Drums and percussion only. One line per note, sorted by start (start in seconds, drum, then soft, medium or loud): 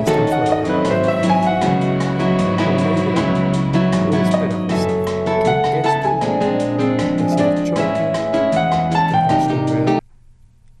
0.08 kick medium
0.08 cross-stick medium
0.08 closed hi-hat soft
0.27 closed hi-hat soft
0.46 closed hi-hat soft
0.65 kick soft
0.65 closed hi-hat soft
0.85 kick medium
0.85 cross-stick medium
0.85 closed hi-hat soft
1.03 closed hi-hat soft
1.23 closed hi-hat soft
1.42 kick soft
1.42 closed hi-hat soft
1.61 kick medium
1.61 cross-stick medium
1.61 closed hi-hat soft
1.81 closed hi-hat soft
2.00 cross-stick medium
2.00 closed hi-hat soft
2.19 kick soft
2.19 closed hi-hat soft
2.39 kick medium
2.39 closed hi-hat soft
2.58 cross-stick medium
2.58 closed hi-hat soft
2.78 closed hi-hat soft
2.96 kick soft
2.96 closed hi-hat soft
3.16 kick medium
3.16 cross-stick medium
3.16 closed hi-hat soft
3.35 closed hi-hat soft
3.54 closed hi-hat soft
3.73 kick soft
3.73 closed hi-hat soft
3.92 kick medium
3.92 cross-stick medium
3.92 closed hi-hat medium
4.12 closed hi-hat soft
4.31 closed hi-hat soft
4.50 kick soft
4.50 closed hi-hat soft
4.69 kick soft
4.69 cross-stick soft
4.69 closed hi-hat soft
4.89 closed hi-hat soft
5.07 cross-stick soft
5.07 closed hi-hat soft
5.26 kick soft
5.26 closed hi-hat soft
5.45 kick medium
5.45 closed hi-hat soft
5.64 cross-stick medium
5.64 closed hi-hat soft
5.84 closed hi-hat soft
6.03 kick soft
6.03 closed hi-hat soft
6.21 kick medium
6.21 cross-stick soft
6.21 closed hi-hat soft
6.41 closed hi-hat soft
6.60 closed hi-hat soft
6.80 kick soft
6.80 closed hi-hat soft
6.99 kick medium
6.99 cross-stick medium
6.99 closed hi-hat soft
7.18 closed hi-hat soft
7.37 closed hi-hat soft
7.56 kick soft
7.56 closed hi-hat soft
7.76 kick soft
7.76 cross-stick soft
7.76 closed hi-hat soft
7.95 closed hi-hat soft
8.14 cross-stick medium
8.14 closed hi-hat soft
8.33 kick soft
8.33 closed hi-hat soft
8.52 kick medium
8.52 closed hi-hat soft
8.72 cross-stick medium
8.72 closed hi-hat soft
8.92 closed hi-hat soft
9.10 kick soft
9.10 closed hi-hat soft
9.29 kick soft
9.29 cross-stick soft
9.29 closed hi-hat soft
9.48 closed hi-hat soft
9.67 closed hi-hat soft
9.87 kick soft
9.87 closed hi-hat soft